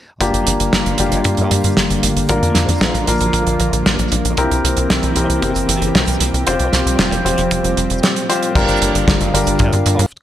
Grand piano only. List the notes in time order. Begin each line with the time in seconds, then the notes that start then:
0.21 A#3 D4 F4 G4
0.99 A#3 D4 F4 G4
2.29 A#3 D4 F4 A#4
3.08 A#3 D4 F4 A#4
4.38 C4 E4 G4 A#4
5.16 C4 E4 G4 A#4
6.47 C4 F4 G4 C5
7.25 C4 F4 G4 C5
8.29 C4 F4 G4 C5
8.55 D4 F4 G4 A#4
9.34 D4 F4 G4 A#4